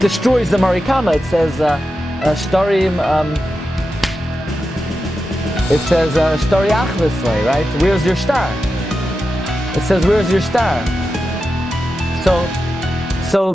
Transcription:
Already playing: distorted electric guitar B2 F#3 B3
0.00 picked electric bass A2, overdriven electric guitar B2 D#3 F#3 B3 D#4, snare, crash
0.05 clean electric guitar C#5
0.27 picked electric bass B1, overdriven electric guitar F#3 B3 D#4, distorted electric guitar B3
0.32 distorted electric guitar F#3
0.54 picked electric bass B1, distorted electric guitar B2 F#3, overdriven electric guitar D#3 F#3 B3 D#4, crash
0.59 distorted electric guitar B3
0.82 picked electric bass B1, overdriven electric guitar F#3 B3 D#4, distorted electric guitar F#3 B3
1.10 picked electric bass E1, distorted electric guitar E2 B2 E3, overdriven electric guitar E3 G#3 B3 E4, clean electric guitar B4, kick, crash
1.39 picked electric bass E1, distorted electric guitar B2 E3, overdriven electric guitar G#3 B3 E4
1.55 snare
1.66 picked electric bass E1, distorted electric guitar E2 B2, overdriven electric guitar E3 G#3 B3 E4, clean electric guitar G#5, crash
1.70 distorted electric guitar E3
1.95 picked electric bass E1, overdriven electric guitar G#3 B3 E4
2.22 picked electric bass B1, overdriven electric guitar E3 G#3, clean electric guitar F#5, snare, crash
2.26 overdriven electric guitar B3 E4
2.52 distorted electric guitar B2 E3, overdriven electric guitar G#3 B3 E4
2.79 picked electric bass E1, distorted electric guitar E2 B2 E3, overdriven electric guitar E3 G#3 B3 E4, crash
2.85 clean electric guitar E5
3.04 distorted electric guitar E3, overdriven electric guitar E4, clean electric guitar E5
3.08 picked electric bass E1, distorted electric guitar B2, overdriven electric guitar G#3 B3
3.34 picked electric bass E1, distorted electric guitar E2 B2 E3, overdriven electric guitar E3 G#3 B3 E4, kick, crash
3.62 picked electric bass E1, distorted electric guitar B2 E3, overdriven electric guitar G#3 B3 E4
3.78 kick, snare
3.89 picked electric bass G#1, distorted electric guitar E2 B2, overdriven electric guitar E3 G#3 B3 E4, crash
3.94 distorted electric guitar E3
4.17 picked electric bass E1, overdriven electric guitar G#3 B3 E4
4.46 picked electric bass C#2, overdriven electric guitar E3 G#3 B3 E4, snare
4.62 snare
4.74 picked electric bass E1, distorted electric guitar B2 E3, overdriven electric guitar G#3 B3 E4, snare
4.90 snare
5.02 picked electric bass E1, distorted electric guitar E2 B2 E3, overdriven electric guitar E3 G#3 B3 E4, snare
5.17 snare
5.29 picked electric bass E1, distorted electric guitar B2 E3, overdriven electric guitar B3 E4, snare
5.33 overdriven electric guitar G#3
5.45 snare
5.56 picked electric bass B1, distorted electric guitar B2 F#3 B3, overdriven electric guitar B2 D#3 F#3 B3, clean electric guitar F#5, kick, crash
5.61 overdriven electric guitar D#4
5.86 picked electric bass B1, clean electric guitar E5, ride
6.12 picked electric bass B1, distorted electric guitar B2 F#3 B3, overdriven electric guitar D#3 F#3 B3 D#4, ride
6.17 clean electric guitar D#5
6.41 picked electric bass B1, distorted electric guitar F#3 B3, kick, ride
6.68 picked electric bass B1, overdriven electric guitar B2 D#3 F#3 B3 D#4, clean electric guitar C#5, snare, ride
6.95 picked electric bass B1, overdriven electric guitar F#3 B3 D#4, ride
7.24 picked electric bass B1, distorted electric guitar B2 F#3 B3, overdriven electric guitar D#3 F#3 B3 D#4, clean electric guitar B4, ride
7.52 picked electric bass B1, distorted electric guitar F#3 B3, ride
7.78 picked electric bass B1, distorted electric guitar B2 F#3 B3, overdriven electric guitar B2 D#3 F#3 B3 D#4, kick, ride
7.83 clean electric guitar B4
8.08 picked electric bass B1, ride
8.35 picked electric bass B1, distorted electric guitar B2 F#3, overdriven electric guitar D#3 F#3 B3 D#4, clean electric guitar C#5, ride
8.39 distorted electric guitar B3
8.63 picked electric bass B1, distorted electric guitar F#3 B3, kick, ride
8.78 clean electric guitar B4, snare
8.90 picked electric bass B1, overdriven electric guitar B2 D#3 F#3 B3 D#4, clean electric guitar D#5, snare, ride
9.19 picked electric bass B1, overdriven electric guitar F#3 B3 D#4, ride
9.46 picked electric bass B1, distorted electric guitar B2 F#3 B3, overdriven electric guitar D#3 F#3 B3 D#4, clean electric guitar F#5, ride
9.74 picked electric bass B1, distorted electric guitar F#3 B3, ride
10.02 picked electric bass E1, distorted electric guitar E2 B2 E3, overdriven electric guitar E3 G#3 B3, clean electric guitar E5, kick, ride
10.06 overdriven electric guitar E4
10.30 picked electric bass E1, ride
10.58 picked electric bass E1, distorted electric guitar E2 B2 E3, overdriven electric guitar E3 G#3 B3 E4, clean electric guitar F#5, ride
10.86 picked electric bass E1, distorted electric guitar B2 E3, clean electric guitar F#5, kick, ride
11.01 snare
11.14 picked electric bass E1, overdriven electric guitar E3 G#3 B3 E4, clean electric guitar G#5, snare, ride
11.41 overdriven electric guitar B3 E4, clean electric guitar A5, ride
11.45 picked electric bass E1, overdriven electric guitar G#3
11.71 picked electric bass E1, distorted electric guitar E2 B2 E3, overdriven electric guitar E3 G#3 B3 E4, clean electric guitar B5, ride
11.99 picked electric bass E1, distorted electric guitar B2 E3, clean electric guitar A5, ride
12.27 picked electric bass E1, distorted electric guitar E2 B2 E3, overdriven electric guitar E3 G#3 B3 E4, clean electric guitar G#5, kick, ride
12.54 picked electric bass E1, ride
12.82 picked electric bass E1, distorted electric guitar E2 B2 E3, overdriven electric guitar E3 G#3 B3 E4, clean electric guitar F#5, ride
13.10 picked electric bass E1, distorted electric guitar B2 E3, kick, ride

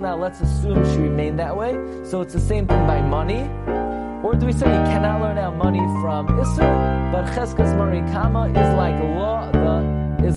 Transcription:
Already playing: fingered electric bass C#2, grand piano C#3 C#4 G4 A4 E5 G5
0.43 fingered electric bass C#2
0.74 fingered electric bass D2, grand piano D3 C4 F#4 A4 D5
1.71 grand piano C4 F#4 A4 C5
2.37 fingered electric bass F#1
2.69 fingered electric bass G1, grand piano G2 F4 G4 A#4 D5 G5
3.67 fingered electric bass A#1, grand piano A#2 D4 G#4 A#4 C5 F#5
3.75 grand piano G5
4.33 fingered electric bass D2
4.64 fingered electric bass D#2, grand piano D#3 D#4 G4 A#4 D5 F#5
4.74 grand piano G5
5.63 fingered electric bass G2, grand piano A5
5.79 grand piano A#5
5.95 grand piano C6
6.28 fingered electric bass A#1, grand piano D6
6.44 grand piano D#6
6.59 fingered electric bass C2, grand piano C3 E4 G4 A#4 C5 G5
7.58 fingered electric bass E2, grand piano D4 G4 A#4 C5 D5
7.64 grand piano E4
8.23 fingered electric bass C2
8.55 fingered electric bass D2, grand piano D3 D4 G4 A4 C5 G5
9.53 fingered electric bass D2, grand piano D3 D4 F#4 A4 C5 F#5
10.19 fingered electric bass D#2

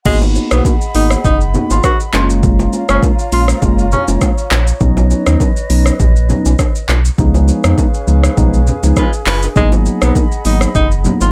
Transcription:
0.05 sub bass G#1, tenor saxophone G#3, tine electric piano A#3 B3 D#4 F#4, flute section G#4 D#5 F#5 B5, kick, crash, low conga, shaker
0.22 low bongo, shaker
0.35 low bongo, shaker
0.51 sub bass B1, tine electric piano A#3 B3 D#4 F#4, tenor saxophone B3, cross-stick, shaker
0.65 kick, high bongo, shaker
0.81 shaker
0.94 sub bass G#1, tine electric piano A#3 B3 D#4 F#4, tenor saxophone D#4, open hi-hat, shaker
1.11 cross-stick, shaker
1.25 sub bass F#1, tenor saxophone D#4, kick, low conga, shaker
1.41 shaker
1.54 tine electric piano A#3 B3 D#4 F#4, low conga, shaker
1.70 sub bass G#1, tenor saxophone F4, low bongo, shaker
1.84 tenor saxophone F#4, kick, cross-stick, high bongo, shaker
2.00 shaker
2.13 sub bass F#1, tine electric piano G#3 A#3 C#4 F4, flute section F4 C#5 F5 A#5, tenor saxophone F4, clap, high bongo, low bongo, shaker
2.30 shaker
2.43 kick, low conga, shaker
2.59 low bongo, shaker
2.73 low bongo, shaker
2.89 sub bass F#1, tine electric piano G#3 A#3 C#4 F4, tenor saxophone C#4, cross-stick, shaker
3.03 kick, high bongo, shaker
3.19 shaker
3.32 sub bass A#1, tine electric piano G#3 A#3 C#4 F4, tenor saxophone F4, open hi-hat, shaker
3.48 cross-stick, shaker
3.62 sub bass F#1, tine electric piano G#3 A#3 C#4 F4, kick, low conga, shaker
3.79 shaker
3.92 tenor saxophone C#4, low conga, shaker
4.08 sub bass F1, tine electric piano G#3 A#3 C#4 F4, low bongo, shaker
4.21 kick, cross-stick, high bongo, shaker
4.38 shaker
4.51 sub bass A#1, cross-stick, clap, high bongo, low bongo, shaker
4.67 shaker
4.81 sub bass B1, tine electric piano F#3 B3 C#4 D#4, flute section B4 D#5, kick, low conga, shaker
4.97 low bongo, shaker
5.11 low bongo, shaker
5.27 sub bass D#2, tine electric piano F#3 B3 C#4 D#4, cross-stick, shaker
5.40 kick, high bongo, shaker
5.57 shaker
5.70 sub bass B1, tine electric piano F#3 B3 C#4 D#4, open hi-hat, shaker
5.86 cross-stick, shaker
6.00 sub bass A#1, kick, low conga, shaker
6.16 shaker
6.29 tine electric piano F#3 B3 C#4 D#4, low conga, shaker
6.46 sub bass B1, low bongo, shaker
6.59 kick, cross-stick, high bongo, shaker
6.75 shaker
6.89 sub bass B1, clap, high bongo, low bongo, shaker
7.05 shaker
7.18 sub bass C#2, tine electric piano F3 G#3 B3 D#4, flute section C#4 G#4 B4 F5, kick, low conga, shaker
7.34 low bongo, shaker
7.48 low bongo, shaker
7.64 sub bass F2, tine electric piano F3 G#3 B3 D#4, cross-stick, shaker
7.78 kick, high bongo, shaker
7.94 shaker
8.07 sub bass C#2, tine electric piano F3 G#3 B3 D#4, shaker
8.23 cross-stick, shaker
8.37 sub bass B1, tine electric piano F3 G#3 B3 D#4, kick, low conga, shaker
8.54 shaker
8.67 low conga, shaker
8.83 sub bass C#2, tine electric piano F3 G#3 B3 D#4, low bongo, shaker
8.97 horn section G#3 F4 B4, kick, cross-stick, high bongo, shaker
9.13 shaker
9.26 sub bass F#1, horn section G#3 F4 B4, clap, open hi-hat, high bongo, low bongo, shaker
9.43 high bongo, shaker
9.56 sub bass G#1, tine electric piano F#3 A#3 B3 D#4, tenor saxophone G#3, flute section D#5 F#5 B5, kick, low conga, shaker
9.72 low bongo, shaker
9.86 low bongo, shaker
10.02 sub bass B1, tine electric piano F#3 A#3 B3 D#4, tenor saxophone B3, cross-stick, shaker
10.15 kick, high bongo, shaker
10.32 shaker
10.45 sub bass G#1, tine electric piano F#3 A#3 B3 D#4, tenor saxophone D#4, open hi-hat, shaker
10.61 cross-stick, shaker
10.75 sub bass F#1, tenor saxophone D#4, kick, low conga, shaker
10.91 shaker
11.04 tine electric piano F#3 A#3 B3 D#4, low conga, shaker
11.21 sub bass G#1, tenor saxophone F4, low bongo, shaker

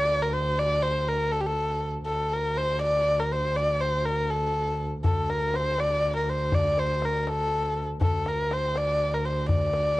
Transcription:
Already playing: double bass D2, erhu D5
0.22 erhu A#4
0.33 erhu C5
0.59 erhu D5
0.83 erhu C5
1.09 erhu A#4
1.32 erhu A4
1.41 erhu G4
1.47 erhu A4
2.06 double bass D2, erhu A4
2.33 erhu A#4
2.57 erhu C5
2.82 erhu D5
3.20 erhu A#4
3.32 erhu C5
3.57 erhu D5
3.81 erhu C5
4.05 erhu A#4
4.30 erhu A4
5.04 double bass D2, erhu A4, tombak dum
5.30 erhu A#4, tombak tek
5.54 erhu C5, tombak tek
5.78 erhu D5, tombak tek
6.16 erhu A#4
6.30 erhu C5
6.52 erhu D5, tombak dum
6.65 tombak ka
6.78 erhu C5, tombak tek
7.02 erhu A#4, tombak tek
7.23 erhu A#4
7.27 erhu A4, tombak tek
8.01 double bass D2, erhu A4, tombak dum
8.14 tombak ka
8.26 erhu A#4, tombak tek
8.51 erhu C5, tombak tek
8.75 erhu D5, tombak tek
9.14 erhu A#4
9.25 erhu C5
9.49 erhu D5, tombak dum
9.62 tombak ka
9.73 tombak tek

